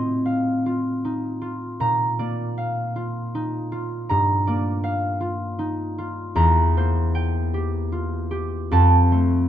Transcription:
0.00 1.84 A2 medium
0.00 1.84 C4 medium
0.00 0.65 F4 medium
0.00 1.84 D#5 medium
0.00 0.24 F5 medium
0.00 1.84 C6 medium
0.25 2.56 F5 medium
0.66 1.40 F4 medium
1.05 1.71 D#4 medium
1.41 2.95 F4 medium
1.80 4.12 A#2 medium
1.80 4.08 A#5 medium
2.19 4.46 A#3 medium
2.19 4.46 D5 medium
2.58 4.82 F5 medium
2.96 3.71 F4 medium
3.35 3.99 D#4 medium
3.72 5.19 F4 medium
4.09 6.40 G2 medium
4.09 6.35 A#5 medium
4.47 6.76 A#3 medium
4.47 6.40 D5 medium
4.84 6.39 F5 medium
5.21 5.97 F4 medium
5.59 6.24 D#4 medium
5.98 6.40 F4 medium
6.35 8.75 E2 medium
6.35 8.75 A#5 medium
6.77 8.76 A#3 medium
6.77 9.11 C5 medium
7.15 8.75 G5 medium
7.54 8.30 G4 medium
7.92 8.60 F4 medium
8.31 8.75 G4 medium
8.71 9.49 F2 medium
8.71 9.49 A5 medium
9.12 9.49 A3 medium
9.12 9.49 C5 medium

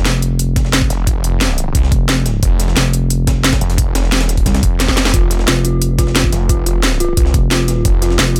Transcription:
0.05 0.89 F1 medium
0.05 snare loud
0.05 closed hi-hat medium
0.14 closed hi-hat soft
0.22 closed hi-hat medium
0.39 closed hi-hat medium
0.56 kick loud
0.56 snare medium
0.56 closed hi-hat medium
0.65 snare soft
0.73 snare loud
0.73 closed hi-hat medium
0.82 kick loud
0.90 1.74 F1 loud
0.90 snare soft
0.90 closed hi-hat medium
1.07 kick loud
1.07 closed hi-hat medium
1.24 closed hi-hat medium
1.41 snare loud
1.41 closed hi-hat medium
1.49 snare soft
1.58 closed hi-hat medium
1.75 1.90 C2 medium
1.75 kick loud
1.75 closed hi-hat medium
1.83 snare soft
1.92 2.41 F1 loud
1.92 kick loud
1.92 closed hi-hat medium
2.09 snare loud
2.09 closed hi-hat medium
2.26 snare soft
2.26 closed hi-hat medium
2.43 2.75 F1 medium
2.43 kick loud
2.43 closed hi-hat medium
2.60 snare soft
2.60 closed hi-hat medium
2.68 snare soft
2.77 3.60 F1 loud
2.77 snare loud
2.77 closed hi-hat medium
2.85 closed hi-hat soft
2.93 closed hi-hat medium
3.10 closed hi-hat medium
3.27 kick loud
3.27 snare loud
3.27 closed hi-hat medium
3.44 snare soft
3.44 snare loud
3.44 closed hi-hat medium
3.53 kick medium
3.53 snare loud
3.53 closed hi-hat medium
3.61 4.20 F1 loud
3.61 closed hi-hat medium
3.70 snare soft
3.70 closed hi-hat medium
3.78 kick loud
3.78 closed hi-hat medium
3.95 snare loud
3.95 closed hi-hat medium
4.04 snare soft
4.12 snare loud
4.12 closed hi-hat medium
4.20 4.45 E1 loud
4.20 snare loud
4.20 closed hi-hat medium
4.29 snare soft
4.29 closed hi-hat medium
4.37 kick medium
4.37 closed hi-hat medium
4.46 4.62 C2 loud
4.46 kick loud
4.46 snare loud
4.46 closed hi-hat medium
4.54 snare loud
4.54 closed hi-hat medium
4.63 5.12 F1 loud
4.63 kick loud
4.63 closed hi-hat medium
4.80 snare loud
4.80 snare medium
4.80 closed hi-hat medium
4.88 kick medium
4.88 snare medium
4.97 snare medium
4.97 snare loud
4.97 closed hi-hat medium
5.05 snare medium
5.05 snare loud
5.05 closed hi-hat medium
5.14 5.46 F1 loud
5.14 5.23 F4 medium
5.14 kick loud
5.14 closed hi-hat medium
5.31 snare soft
5.31 closed hi-hat medium
5.39 snare soft
5.48 6.31 F1 loud
5.48 5.57 F4 medium
5.48 snare loud
5.48 closed hi-hat medium
5.56 closed hi-hat soft
5.65 5.74 F4 medium
5.65 closed hi-hat medium
5.82 closed hi-hat medium
5.99 6.08 F4 loud
5.99 kick loud
5.99 snare medium
5.99 closed hi-hat medium
6.07 snare soft
6.15 6.25 F4 medium
6.15 snare loud
6.15 closed hi-hat medium
6.15 closed hi-hat loud
6.24 kick loud
6.32 7.16 F1 loud
6.32 snare soft
6.32 closed hi-hat medium
6.49 6.59 F4 loud
6.49 kick loud
6.49 closed hi-hat medium
6.66 6.76 F4 medium
6.66 closed hi-hat medium
6.83 snare loud
6.83 closed hi-hat medium
6.92 snare soft
7.00 7.10 F4 loud
7.00 closed hi-hat medium
7.17 7.33 C2 loud
7.17 7.27 F4 medium
7.17 kick loud
7.17 closed hi-hat medium
7.26 snare soft
7.34 7.84 F1 loud
7.34 kick loud
7.34 closed hi-hat medium
7.51 7.61 F4 loud
7.51 snare loud
7.51 closed hi-hat loud
7.51 closed hi-hat medium
7.68 7.78 F4 medium
7.68 snare soft
7.68 closed hi-hat medium
7.85 8.18 F1 loud
7.85 kick loud
7.85 closed hi-hat medium
8.02 8.12 F4 loud
8.02 snare soft
8.02 closed hi-hat medium
8.10 snare soft
8.19 8.39 F1 loud
8.19 8.29 F4 medium
8.19 snare loud
8.19 closed hi-hat medium
8.27 closed hi-hat soft
8.36 closed hi-hat medium

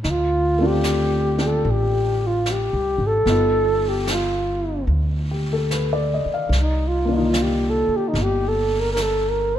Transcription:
0.04 1.61 D2 medium
0.04 0.12 D#4 medium
0.04 brush sweep soft
0.04 snare soft
0.10 0.69 F4 medium
0.58 3.26 A3 soft
0.58 3.27 C4 soft
0.58 1.37 D4 soft
0.63 1.38 F4 soft
0.63 1.48 G4 medium
0.84 snare soft
0.84 hi-hat pedal soft
1.38 3.27 D4 soft
1.38 3.28 F4 soft
1.38 3.28 G4 soft
1.38 snare soft
1.46 1.72 A4 medium
1.65 2.69 A1 medium
1.65 brush sweep soft
1.71 2.28 G4 medium
2.27 2.53 F4 medium
2.46 snare soft
2.46 hi-hat pedal soft
2.51 3.08 G4 medium
2.73 2.98 C2 soft
2.98 3.24 G#1 medium
3.07 3.90 A4 medium
3.25 4.84 G1 medium
3.25 6.51 B3 soft
3.25 6.53 D#4 soft
3.25 brush sweep soft
3.25 snare soft
3.30 6.53 F4 soft
3.89 4.11 G4 medium
4.07 snare soft
4.07 hi-hat pedal soft
4.13 4.87 F4 medium
4.87 6.22 D2 medium
4.87 brush sweep soft
5.31 5.55 G4 soft
5.53 5.80 A4 soft
5.71 6.10 B4 soft
5.71 snare soft
5.71 hi-hat pedal soft
5.93 6.27 D5 soft
6.14 6.37 D#5 soft
6.26 muted upright bass stroke soft
6.34 6.61 F5 soft
6.49 7.84 C2 medium
6.49 brush sweep soft
6.49 snare soft
6.61 6.89 D#4 medium
6.88 7.17 F4 medium
7.05 9.58 A#3 soft
7.05 9.58 D4 soft
7.13 9.58 D#4 soft
7.13 7.31 D#4 medium
7.17 9.58 F4 soft
7.30 7.44 F4 medium
7.34 snare soft
7.34 hi-hat pedal soft
7.42 7.72 G4 medium
7.70 7.98 A4 medium
7.88 muted upright bass stroke soft
7.97 8.10 G4 medium
8.08 8.24 D#4 medium
8.14 9.58 G1 medium
8.14 brush sweep soft
8.14 snare soft
8.22 8.50 G4 medium
8.48 8.82 A4 medium
8.80 8.88 A#4 medium
8.93 9.04 A#4 medium
8.93 snare soft
8.93 hi-hat pedal soft
9.02 9.31 A4 medium
9.29 9.57 A#4 medium

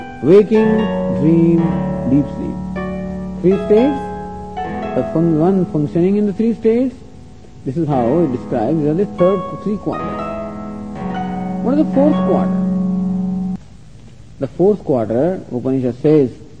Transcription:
0.00 0.74 E2 medium
0.00 0.76 B3 soft
0.00 0.79 D4 soft
0.00 0.81 E4 soft
0.00 0.84 B4 medium
0.00 0.83 G5 medium
0.55 0.78 C#5 medium
0.55 0.96 A5 medium
0.60 1.71 D#2 medium
0.64 1.62 F#3 soft
0.69 1.76 C#4 soft
0.73 2.76 F#4 soft
0.78 1.81 C#5 medium
0.78 1.80 A#5 medium
1.58 4.79 D2 medium
1.63 5.53 F#3 soft
1.67 4.84 C4 soft
1.72 5.62 E4 soft
2.76 4.76 F#4 medium
2.76 4.88 D5 medium
3.51 4.83 G#4 medium
3.51 4.81 E5 medium
3.77 4.89 C5 medium
3.77 5.14 G#5 medium
4.57 4.89 A4 medium
4.57 8.14 F#5 medium
4.64 7.90 E2 medium
4.69 7.95 G#3 soft
4.74 8.00 B3 soft
4.74 8.11 F#4 soft
4.82 8.74 G#4 medium
4.82 8.72 E5 medium
7.92 9.98 E2 medium
7.96 10.02 G#3 medium
8.02 10.07 B3 medium
8.06 10.12 D#4 medium
9.18 12.12 C#5 medium
9.18 10.43 C#6 medium
9.92 13.56 D#5 medium
9.92 13.56 D#6 medium
9.99 11.09 E2 medium
10.03 13.56 G#3 soft
10.08 11.04 B3 soft
10.13 11.09 D#4 soft
10.18 13.56 E5 medium
10.18 13.56 E6 medium
10.95 11.92 C#2 medium
11.00 11.97 F#3 medium
11.05 12.01 B3 soft
11.10 12.06 D#4 soft
11.14 13.56 F#5 medium
11.14 13.56 F#6 loud
11.93 13.56 C#2 medium
11.98 13.56 F#3 soft
12.03 13.56 B3 soft
12.07 13.56 D#4 medium
12.12 13.56 C#5 medium
12.12 13.56 C#6 medium

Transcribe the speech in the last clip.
waking dream deep sleep three states one functioning in the three states this is how it describe third three quarter what is the fourth quarter the fourth quarter Upanishad से